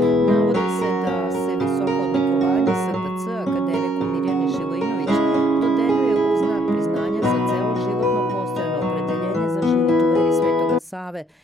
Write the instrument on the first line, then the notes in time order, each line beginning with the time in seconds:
steel-string acoustic guitar
Already playing: B2 E3 G#3 B3 G#4
0.02 E4
0.28 G#3
0.54 F#3 C#4 F#4 A#4
0.81 A#4
1.07 C#4
1.34 A#4
1.60 C#3
1.87 A#4
2.14 C#4
2.41 F#4
2.67 F#3 A#4
2.94 F#3
3.46 C#4
3.74 A#4
4.01 C#3
4.28 F#4
4.54 C#4
4.81 A#4
5.07 C#3 G#3 C#4 E4 G#4
5.34 C#4
5.62 E4
5.89 G#4
6.16 E4
6.43 C#4
6.68 G#3
6.96 C#4
7.22 B2 F#3 D#4 F#4 B4
7.49 D#4
7.76 F#4
8.03 B4
8.29 F#4
8.56 D#4
8.82 F#3
9.08 D#4
9.34 E3
9.62 B3
9.88 E4
10.15 G#4
10.42 E4
10.69 B3